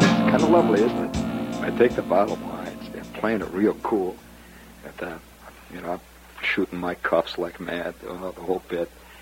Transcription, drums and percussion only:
0.00 snare medium
0.00 closed hi-hat medium
0.00 shaker medium
0.39 closed hi-hat medium
0.58 shaker soft
0.76 closed hi-hat medium
0.96 shaker soft
1.14 kick medium
1.14 closed hi-hat medium
1.14 shaker medium
1.52 closed hi-hat medium
1.90 kick medium
1.90 closed hi-hat medium
2.09 shaker soft
2.28 closed hi-hat medium
2.28 shaker medium
2.65 closed hi-hat medium
2.86 shaker soft
3.03 closed hi-hat medium
3.23 shaker soft
3.41 kick medium
3.41 closed hi-hat medium
3.41 shaker medium
3.61 shaker soft
3.80 closed hi-hat medium
3.99 shaker soft
4.17 kick medium
4.17 closed hi-hat medium
4.53 high tom soft
4.53 shaker medium
4.73 shaker soft
4.94 snare medium
5.12 mid tom medium
5.31 kick medium

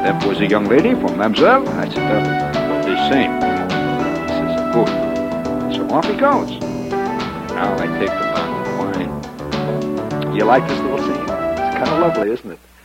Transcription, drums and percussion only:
0.07 closed hi-hat medium
0.21 kick loud
0.21 snare loud
0.21 clap medium
0.21 closed hi-hat loud
0.50 closed hi-hat medium
0.65 closed hi-hat medium
0.79 kick loud
0.79 closed hi-hat loud
1.08 closed hi-hat medium
1.23 closed hi-hat medium
1.36 kick loud
1.36 snare loud
1.36 clap loud
1.36 closed hi-hat loud
1.66 open hi-hat medium
1.83 closed hi-hat medium
1.96 kick loud
1.96 closed hi-hat medium
2.25 closed hi-hat medium
2.40 closed hi-hat medium
2.54 kick loud
2.54 snare loud
2.54 clap medium
2.54 closed hi-hat medium
2.83 closed hi-hat medium
2.98 closed hi-hat medium
3.12 kick loud
3.12 closed hi-hat medium
3.41 closed hi-hat medium
3.57 closed hi-hat medium
3.70 kick loud
3.70 snare loud
3.70 clap loud
3.70 closed hi-hat loud
3.99 open hi-hat medium
4.15 closed hi-hat medium
4.28 kick loud
4.28 closed hi-hat medium
4.58 closed hi-hat medium
4.73 closed hi-hat medium
4.87 kick loud
4.87 snare loud
4.87 clap medium
4.87 closed hi-hat medium
5.03 closed hi-hat soft
5.16 closed hi-hat medium
5.32 closed hi-hat medium
5.45 kick loud
5.45 closed hi-hat medium
5.61 closed hi-hat soft
5.74 closed hi-hat medium
5.89 closed hi-hat medium
6.03 kick loud
6.03 snare loud
6.03 clap medium
6.03 closed hi-hat loud
6.32 open hi-hat medium
6.48 closed hi-hat medium
6.61 kick loud
6.61 closed hi-hat medium
6.61 crash medium
6.91 closed hi-hat medium
7.06 closed hi-hat medium
7.20 kick loud
7.20 snare loud
7.20 clap medium
7.20 closed hi-hat medium
7.49 closed hi-hat medium
7.64 closed hi-hat soft
7.78 kick loud
7.78 closed hi-hat loud
8.07 closed hi-hat medium
8.22 closed hi-hat medium
8.35 kick loud
8.35 snare loud
8.35 clap loud
8.35 closed hi-hat medium
8.65 open hi-hat medium
8.81 closed hi-hat medium
8.94 kick loud
8.94 closed hi-hat medium
9.23 closed hi-hat medium
9.39 closed hi-hat medium
9.52 kick loud
9.52 snare loud
9.52 clap medium
9.52 closed hi-hat medium
9.82 closed hi-hat medium
9.97 closed hi-hat medium
10.11 kick loud
10.11 closed hi-hat loud
10.40 closed hi-hat medium
10.55 closed hi-hat medium
10.69 kick loud
10.69 snare loud
10.69 clap loud
10.69 closed hi-hat medium
10.98 open hi-hat medium
11.15 closed hi-hat medium
11.28 kick loud
11.28 closed hi-hat medium
11.57 closed hi-hat medium
11.72 closed hi-hat medium
11.85 kick loud
11.85 snare loud
11.85 clap medium
11.85 closed hi-hat medium
12.15 closed hi-hat medium

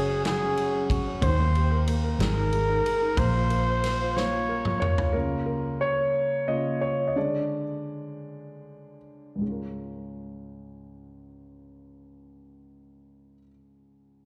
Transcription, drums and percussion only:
0.25 snare loud
0.25 ride medium
0.57 ride soft
0.90 kick medium
0.90 ride medium
1.22 kick loud
1.22 ride medium
1.55 ride soft
1.88 ride medium
2.20 snare loud
2.20 ride medium
2.52 ride soft
2.86 ride medium
3.17 kick loud
3.17 ride medium
3.50 ride soft
3.84 snare soft
3.84 ride medium
4.17 snare medium
4.65 mid tom medium
4.82 mid tom medium
4.98 floor tom loud

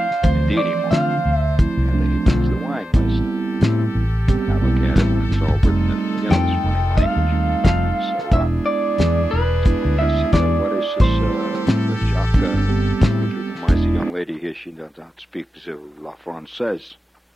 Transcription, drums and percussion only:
0.11 snare soft
0.23 kick loud
0.23 closed hi-hat medium
0.91 snare loud
0.91 closed hi-hat medium
1.59 kick loud
1.59 closed hi-hat medium
2.26 kick medium
2.26 snare loud
2.26 closed hi-hat medium
2.94 kick loud
2.94 closed hi-hat medium
3.61 snare loud
3.61 closed hi-hat medium
4.28 kick loud
4.28 closed hi-hat medium
4.96 kick medium
4.96 snare loud
4.96 closed hi-hat medium
5.31 snare medium
5.49 floor tom medium
5.63 kick loud
5.63 closed hi-hat medium
6.17 snare soft
6.30 snare loud
6.30 closed hi-hat medium
6.98 kick loud
6.98 closed hi-hat medium
7.65 kick medium
7.65 snare loud
7.65 closed hi-hat medium
8.19 snare soft
8.31 kick loud
8.31 closed hi-hat medium
8.98 snare loud
8.98 closed hi-hat medium
9.65 kick loud
9.65 closed hi-hat medium
10.32 kick medium
10.32 snare loud
10.32 closed hi-hat medium
11.00 kick loud
11.00 closed hi-hat medium
11.54 snare soft
11.67 snare medium
11.67 closed hi-hat medium
12.34 kick medium
12.34 closed hi-hat soft
13.01 kick medium
13.01 snare loud
13.01 closed hi-hat medium
13.55 snare soft
13.68 kick loud
13.68 closed hi-hat medium

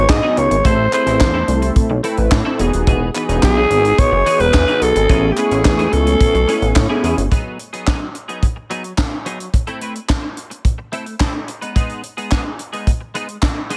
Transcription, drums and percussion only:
0.09 kick loud
0.09 snare loud
0.09 clap medium
0.09 clap loud
0.37 closed hi-hat medium
0.51 closed hi-hat medium
0.65 kick loud
0.65 closed hi-hat loud
0.92 clap medium
0.92 closed hi-hat medium
1.07 closed hi-hat medium
1.21 kick loud
1.21 snare loud
1.21 clap medium
1.48 closed hi-hat medium
1.62 closed hi-hat medium
1.76 kick loud
1.76 closed hi-hat medium
2.04 closed hi-hat medium
2.17 closed hi-hat soft
2.31 kick loud
2.31 snare loud
2.31 clap medium
2.31 clap loud
2.59 closed hi-hat medium
2.73 closed hi-hat medium
2.87 kick loud
2.87 closed hi-hat medium
3.15 clap medium
3.15 closed hi-hat medium
3.29 closed hi-hat medium
3.43 kick loud
3.43 snare loud
3.43 clap medium
3.70 closed hi-hat medium
3.85 closed hi-hat medium
3.98 kick loud
3.98 closed hi-hat medium
4.26 closed hi-hat medium
4.40 closed hi-hat soft
4.54 kick loud
4.54 snare loud
4.54 clap medium
4.54 clap loud
4.68 closed hi-hat soft
4.82 closed hi-hat medium
4.96 closed hi-hat medium
5.09 kick loud
5.09 closed hi-hat medium
5.37 clap medium
5.37 closed hi-hat medium
5.51 closed hi-hat medium
5.65 kick loud
5.65 snare loud
5.65 clap medium
5.79 closed hi-hat soft
5.93 closed hi-hat medium
6.07 closed hi-hat medium
6.20 kick loud
6.20 closed hi-hat medium
6.35 closed hi-hat soft
6.48 closed hi-hat medium
6.62 closed hi-hat soft
6.76 kick loud
6.76 snare loud
6.76 clap medium
6.76 clap loud
7.04 closed hi-hat medium
7.18 closed hi-hat medium
7.32 kick loud
7.32 closed hi-hat medium
7.59 closed hi-hat medium
7.73 closed hi-hat soft
7.87 kick loud
7.87 snare medium
7.87 clap medium
8.15 closed hi-hat medium
8.29 closed hi-hat soft
8.43 kick medium
8.43 closed hi-hat medium
8.70 closed hi-hat medium
8.84 closed hi-hat soft
8.98 kick loud
8.98 snare loud
8.98 clap medium
9.26 closed hi-hat medium
9.40 closed hi-hat medium
9.54 kick loud
9.54 closed hi-hat medium
9.67 closed hi-hat soft
9.81 closed hi-hat medium
9.95 closed hi-hat soft
10.09 kick loud
10.09 snare loud
10.09 clap medium
10.37 closed hi-hat medium
10.51 closed hi-hat soft
10.65 kick loud
10.65 closed hi-hat medium
10.93 closed hi-hat medium
11.06 closed hi-hat soft
11.20 kick loud
11.20 snare loud
11.20 clap medium
11.48 closed hi-hat medium
11.62 closed hi-hat soft
11.76 kick loud
11.76 closed hi-hat medium
11.89 closed hi-hat soft
12.03 closed hi-hat medium
12.18 closed hi-hat soft
12.32 kick loud
12.32 snare medium
12.32 clap medium
12.59 closed hi-hat medium
12.73 closed hi-hat soft
12.87 kick medium
12.87 closed hi-hat medium
13.15 closed hi-hat medium
13.28 closed hi-hat soft
13.42 kick loud
13.42 snare loud
13.42 clap medium
13.70 closed hi-hat medium

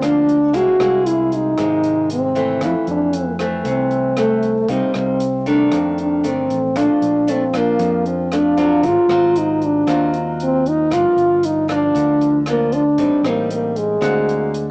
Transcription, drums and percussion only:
0.02 cross-stick medium
0.02 closed hi-hat soft
0.28 kick soft
0.28 closed hi-hat soft
0.54 kick medium
0.54 closed hi-hat soft
0.80 cross-stick medium
0.80 closed hi-hat soft
1.06 closed hi-hat soft
1.32 kick soft
1.32 closed hi-hat soft
1.58 kick medium
1.58 cross-stick medium
1.58 closed hi-hat soft
1.83 closed hi-hat soft
2.10 closed hi-hat soft
2.36 kick soft
2.36 closed hi-hat soft
2.61 kick medium
2.61 cross-stick medium
2.61 closed hi-hat soft
2.87 closed hi-hat soft
3.13 closed hi-hat soft
3.39 kick soft
3.39 cross-stick medium
3.39 closed hi-hat soft
3.65 kick medium
3.65 closed hi-hat soft
3.91 closed hi-hat soft
4.17 cross-stick medium
4.17 closed hi-hat soft
4.43 kick soft
4.43 closed hi-hat soft
4.68 kick medium
4.68 closed hi-hat soft
4.94 cross-stick medium
4.94 closed hi-hat soft
5.20 closed hi-hat soft
5.46 kick soft
5.46 closed hi-hat soft
5.72 kick medium
5.72 cross-stick medium
5.72 closed hi-hat soft
5.98 closed hi-hat soft
6.24 closed hi-hat soft
6.50 kick soft
6.50 closed hi-hat soft
6.76 kick medium
6.76 cross-stick medium
6.76 closed hi-hat soft
7.02 closed hi-hat soft
7.28 closed hi-hat soft
7.54 kick soft
7.54 cross-stick medium
7.54 closed hi-hat soft
7.79 kick medium
7.79 closed hi-hat soft
8.06 closed hi-hat soft
8.32 cross-stick medium
8.32 closed hi-hat soft
8.58 kick soft
8.58 closed hi-hat soft
8.83 kick medium
8.83 closed hi-hat soft
9.09 cross-stick medium
9.09 closed hi-hat soft
9.36 closed hi-hat soft
9.62 kick soft
9.62 closed hi-hat soft
9.88 kick medium
9.88 cross-stick medium
9.88 closed hi-hat soft
10.14 closed hi-hat soft
10.40 closed hi-hat soft
10.65 kick soft
10.65 closed hi-hat soft
10.91 kick medium
10.91 cross-stick medium
10.91 closed hi-hat soft
11.18 closed hi-hat soft
11.43 closed hi-hat soft
11.69 kick soft
11.69 cross-stick medium
11.69 closed hi-hat soft
11.95 kick medium
11.95 closed hi-hat soft
12.21 closed hi-hat soft
12.46 cross-stick medium
12.46 closed hi-hat soft
12.72 kick soft
12.72 closed hi-hat soft
12.98 kick medium
12.98 closed hi-hat soft
13.24 cross-stick medium
13.24 closed hi-hat soft
13.50 closed hi-hat soft
13.76 kick soft
13.76 closed hi-hat soft
14.02 kick medium
14.02 cross-stick medium
14.02 closed hi-hat soft
14.29 closed hi-hat soft
14.54 closed hi-hat soft

